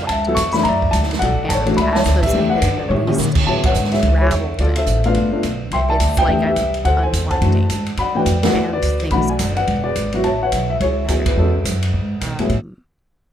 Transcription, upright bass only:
0.08 0.36 C#2 medium
0.36 0.64 E2 medium
0.65 0.92 F#2 medium
0.93 1.20 D2 medium
1.21 1.38 B1 loud
1.38 muted upright bass stroke soft
1.49 1.77 A1 medium
1.77 2.05 C#2 medium
2.05 2.32 D2 medium
2.32 2.61 E2 medium
2.62 2.89 G2 loud
2.89 3.17 A2 medium
3.18 3.46 A#2 medium
3.46 3.63 A2 medium
3.63 muted upright bass stroke soft
3.75 4.02 G#2 medium
4.02 4.30 C#2 medium
4.31 4.58 E2 medium
4.59 4.86 D2 medium
4.86 5.14 A1 medium
5.15 5.42 G1 medium
5.43 5.70 B1 medium
5.71 5.99 C2 medium
6.00 6.27 D2 medium
6.27 6.55 E2 medium
6.56 6.84 C2 medium
6.85 7.12 D2 medium
7.13 7.40 E2 medium
7.41 7.68 F#2 medium
7.69 7.97 G#2 medium
7.97 8.25 G2 medium
8.25 8.53 F2 medium
8.53 8.81 E2 medium
8.82 9.10 D2 medium
9.10 9.38 B1 medium
9.39 9.66 F#1 medium
9.67 9.95 E1 medium
9.95 10.23 G#1 medium
10.24 10.51 A1 medium
10.52 10.79 B1 medium
10.80 11.08 C#2 medium
11.08 11.36 D2 medium
11.37 11.64 E2 medium
11.64 11.92 F#2 medium
11.93 12.20 G#2 medium
12.21 12.38 B2 medium
12.39 muted upright bass stroke soft
12.49 12.63 A2 medium

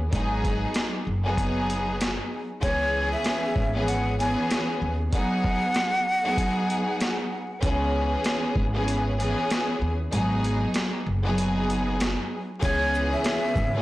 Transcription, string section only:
0.13 1.00 F#3 loud
0.13 1.00 B3 medium
0.13 1.00 D#4 medium
0.13 1.00 G#4 loud
1.25 2.38 F#3 loud
1.25 2.38 B3 medium
1.25 2.38 D#4 medium
1.25 2.38 G#4 loud
2.62 3.64 E3 medium
2.62 3.64 B3 medium
2.62 3.64 C#4 medium
2.62 3.64 G#4 loud
3.74 4.16 E3 medium
3.74 4.16 B3 medium
3.74 4.16 C#4 medium
3.74 4.16 G#4 loud
4.18 4.92 E3 loud
4.18 4.92 B3 loud
4.18 4.92 C#4 medium
4.18 4.92 G#4 loud
5.13 6.00 F#3 loud
5.13 6.00 B3 medium
5.13 6.00 D#4 medium
5.13 6.01 G#4 loud
6.24 7.38 F#3 loud
6.24 7.38 B3 medium
6.24 7.38 D#4 medium
6.24 7.38 G#4 loud
7.62 8.64 E3 medium
7.62 8.64 B3 medium
7.62 8.64 C#4 loud
7.62 8.64 G#4 loud
8.74 9.15 E3 medium
8.74 9.16 B3 medium
8.74 9.16 C#4 medium
8.74 9.16 G#4 loud
9.18 9.92 E3 loud
9.18 9.92 B3 loud
9.18 9.92 C#4 medium
9.18 9.92 G#4 loud
10.12 11.00 F#3 loud
10.12 11.00 B3 medium
10.12 11.00 D#4 medium
10.12 11.00 G#4 loud
11.24 12.38 F#3 loud
11.24 12.38 B3 medium
11.24 12.38 D#4 medium
11.24 12.38 G#4 loud
12.62 13.64 E3 loud
12.62 13.64 B3 medium
12.62 13.64 C#4 loud
12.62 13.64 G#4 loud
13.74 13.81 E3 loud
13.74 13.81 B3 medium
13.74 13.81 C#4 medium
13.74 13.81 G#4 loud

